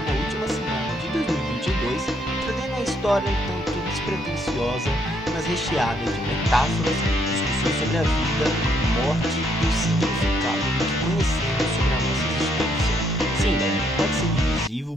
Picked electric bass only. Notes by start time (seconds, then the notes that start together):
0.09 D2
0.26 D2
0.46 D2
0.67 D2
0.88 A1
1.07 D2
1.28 D2
1.68 C2
1.87 C2
2.08 C2
2.27 C2
2.47 C2
2.68 C2
2.87 C2
3.06 C2
3.27 G1
3.48 G1
3.67 G1
3.88 G1
4.07 D2
4.28 G1
4.47 G1
4.86 A1
5.06 A1
5.27 A1
5.46 A1
5.67 G1
5.86 G1
6.06 G1
6.26 G1
6.46 A1
6.66 A1
6.86 C2
7.06 G2
7.45 C2
7.65 D2
7.85 A1
8.05 D#2
8.25 A1
8.65 C2
8.84 A1
9.04 A1
9.23 E2
9.44 A1
9.64 A1
9.84 A1
10.03 C2
10.22 G2
10.62 C2
10.81 D2
11.01 A1
11.21 D#2
11.41 A1
11.81 C2
12.20 D#2
12.60 D2
12.80 A1
13.00 A1
13.19 C2
13.40 G2
13.79 C2
13.98 D2
14.20 A1
14.39 D#2
14.58 A1